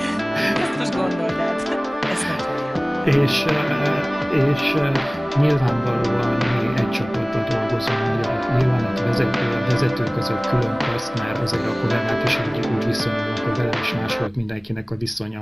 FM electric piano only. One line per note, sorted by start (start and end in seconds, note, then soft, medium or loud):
0.00 0.33 A3 medium
0.00 0.33 C4 medium
0.00 0.34 D4 medium
0.00 0.34 G4 loud
0.38 0.88 A3 medium
0.38 0.88 C4 medium
0.38 0.89 D4 medium
0.38 0.89 G4 medium
0.92 1.22 A3 medium
0.92 1.22 C4 medium
0.92 1.22 D4 medium
0.92 1.22 G4 medium
2.75 3.26 G3 loud
2.75 3.26 B3 medium
2.75 3.26 D4 medium
2.75 3.27 E4 loud
3.30 3.81 G3 medium
3.30 3.81 B3 medium
3.30 3.81 D4 medium
3.30 3.82 E4 medium
3.84 5.63 G3 medium
3.84 5.64 B3 medium
3.84 5.64 D4 medium
3.84 5.65 E4 medium
5.67 6.19 G3 medium
5.67 6.19 A3 medium
5.67 6.19 C4 medium
5.67 6.19 E4 loud
6.23 6.73 G3 medium
6.23 6.74 A3 medium
6.23 6.74 C4 medium
6.23 6.74 E4 medium
6.77 7.07 G3 medium
6.77 7.07 A3 medium
6.77 7.07 C4 medium
6.77 7.08 E4 medium
8.60 9.11 G3 loud
8.60 9.12 D4 medium
8.60 9.12 E4 loud
8.60 9.12 B4 medium
9.15 9.66 G3 medium
9.15 9.67 D4 medium
9.15 9.67 E4 medium
9.15 9.66 B4 medium
9.70 11.49 G3 medium
9.70 11.50 D4 medium
9.70 11.50 E4 medium
9.70 11.49 B4 medium
11.53 12.04 A3 medium
11.53 12.04 C4 medium
11.53 12.04 D4 medium
11.53 12.05 G4 loud
12.08 12.59 A3 medium
12.08 12.59 C4 medium
12.08 12.59 D4 medium
12.08 12.59 G4 medium
12.62 12.92 A3 medium
12.62 12.93 C4 medium
12.62 12.93 D4 medium
12.62 12.93 G4 medium